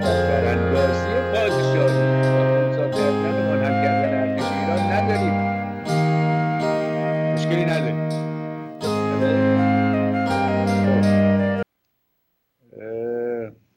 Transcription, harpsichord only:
0.02 C4 F4 G#4
0.06 F2
0.75 C4 F4 G#4
1.48 C3 C4 D#4 G4
2.93 C4 D#4 G#4
2.97 G#2
4.38 G2 D4 G4 A#4
5.86 D#3 D#4 G4 A#4
6.60 D#4 G4 A#4
8.81 G#2 D#4 G#4 C5
10.26 A#3 A#4
10.30 G2

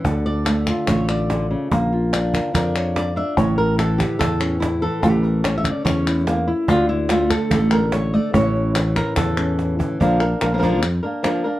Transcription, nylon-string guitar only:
0.05 D3 A4
0.26 D5
0.45 A3 A4
0.69 F4
0.87 A3 C#5
1.09 D5
1.31 D3
1.51 C#3
1.72 A#3
1.93 F4
2.13 D4
2.34 A#4
2.54 D4 A#4
2.76 C#5
2.97 D5
3.16 D4 E5
3.37 A2 C#5
3.58 A#4
3.78 E3 A4
3.98 G4
4.19 E3 A4
4.40 C#4
4.60 E4
4.82 E3 A4
5.03 A3 G4
5.23 A#4
5.44 C#4 C#5
5.58 E5
5.71 D5
5.85 C#4 C#5
6.07 E4
6.27 A#3
6.47 E4
6.68 D3 A3 F4
6.89 E4
7.10 A3 F4
7.30 A4
7.52 A3 A4
7.72 A#4
7.93 C#5
8.14 A3 D5
8.33 A2 E3 C#4 E4 C#5
8.76 E3
8.96 A#4
9.17 E3 A4
9.38 C#4
9.79 E3
10.00 D3 F3 A#3 D4 A#4
10.20 A#3 D4 A#4
10.42 A#3 D4 A#4
10.54 F3 A#3 D4 A#4
10.58 F3 A#3 D4 A#4
10.62 D3 F3 A#3 D4 A#4
10.82 muted nylon-string guitar stroke
11.03 A#3 D4 A#4
11.23 F3 A#3 D4 A#4
11.44 A#3 D4 A#4

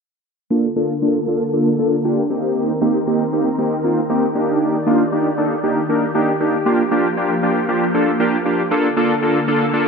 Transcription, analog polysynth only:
0.51 A#3 D4 F4 A4
0.76 A#3 D4 F4 A4
1.02 A#3 D4 F4 A4
1.27 A#3 D4 F4 A4
1.53 A#3 D4 F4 A4
1.79 A#3 D4 F4 A4
2.04 A#3 D4 F4 G4
2.30 A#3 C4 D#4 G4
2.81 A#3 C4 D#4 G4
3.07 A#3 C4 D#4 G4
3.33 A#3 C4 D#4 G4
3.58 A#3 C4 D#4 G4
3.84 A#3 C4 D#4 F4
4.09 A#3 C4 D#4 G4
4.35 A#3 D4 D#4 G4
4.87 A#3 D4 D#4 F4
5.12 A#3 D4 D#4 G4
5.38 A#3 D4 D#4 A4
5.63 A#3 D4 D#4 G4
5.89 A#3 D4 D#4 A#4
6.15 A#3 D4 D#4 G4
6.40 A#3 D4 D#4 G4
6.66 A#3 D4 F4 G4
6.91 A#3 D4 F4 G4
7.17 A#3 D4 F4 G4
7.43 A#3 D4 F4 G4
7.69 A#3 D4 F4 G4
7.94 A#3 D4 F4 A4
8.20 A#3 D4 F4 G4
8.45 A#3 D4 F4 G4
8.71 A#3 D4 F4 A4
8.97 A#3 D4 F4 A4
9.22 A#3 D4 F4 A4
9.48 A#3 D4 F4 A4
9.73 A#3 D4 F4 A4

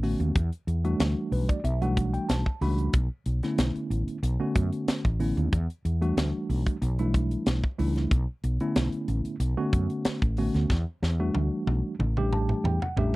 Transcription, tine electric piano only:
0.03 D3 A3 B3 C#4 F#4
0.84 E3 G3 A3 D4 F#4
1.32 B4
1.49 D5
1.65 E5
1.82 E3 G3 A3 D4 F#4 F#5
2.14 G5
2.29 A5
2.62 E3 G3 A3 D4 F#4 B5
3.43 D3 A3 B3 C#4 E4
4.40 D3 A3 B3 C#4 F#4
5.20 D3 A3 B3 C#4 E4
6.01 E3 G3 A3 D4 F#4
6.99 E3 G3 A3 D4 E4
7.79 E3 G3 A3 D4 E4
8.61 D3 A3 B3 C#4 E4
9.57 D3 A3 B3 C#4 F#4
10.38 D3 A3 B3 C#4 F#4
11.20 E3 G3 A3 D4 F#4
12.17 E3 G3 A3 D4 G4
12.33 A5
12.65 G5
12.82 F#5
12.98 E3 G3 A3 D4 G4 E5

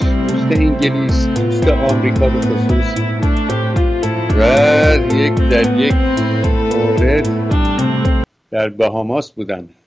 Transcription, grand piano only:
Already playing: G3 A3 C4 E4
0.02 G3
0.29 A3
0.55 C4
0.82 E4
1.09 A3
1.36 B3
1.62 C4
1.89 E4
2.16 A3
2.43 B3
2.69 E4
2.96 E4
3.23 A3
3.49 C4
3.76 F4
4.03 A4
4.29 A3
4.56 C4
4.83 F4
5.10 A4
5.36 A3
5.63 B3
5.90 C4
6.17 E4
6.44 A3
6.71 B3
6.98 E4
7.25 E4
7.51 G3
7.78 A3
8.05 C4

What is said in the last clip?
دوست انگلیس دوست آمریکا به خصوص و یک در یک مورد در بهاماس بودن